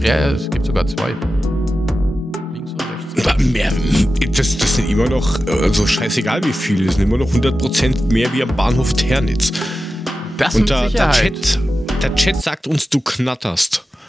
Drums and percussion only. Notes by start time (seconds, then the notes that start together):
0.07 closed hi-hat
0.52 kick, closed hi-hat
0.98 snare, closed hi-hat
1.22 kick
1.43 closed hi-hat
1.67 closed hi-hat
1.88 kick, closed hi-hat
2.34 cross-stick, closed hi-hat
2.79 snare, closed hi-hat
3.25 kick
3.70 closed hi-hat
3.95 kick
4.16 closed hi-hat
4.61 snare, closed hi-hat
5.06 kick, closed hi-hat
5.31 closed hi-hat
5.52 kick, closed hi-hat
5.97 cross-stick, closed hi-hat
6.43 snare, closed hi-hat
6.88 kick
7.34 closed hi-hat
7.79 kick, closed hi-hat
8.25 snare, closed hi-hat
8.49 kick
8.70 closed hi-hat
8.95 closed hi-hat
9.16 closed hi-hat
9.61 cross-stick, closed hi-hat
10.06 snare, closed hi-hat
10.97 closed hi-hat
11.43 closed hi-hat
11.89 snare, closed hi-hat
12.34 open hi-hat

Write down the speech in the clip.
Ja, es gibt sogar zwei. Links und rechts. Aber Mehr, das, das sind immer noch, also scheißegal wie viele, das sind immer noch 100% mehr wie am Bahnhof Ternitz. Das Und mit der, der, Sicherheit. Chat, der Chat sagt uns, du knatterst.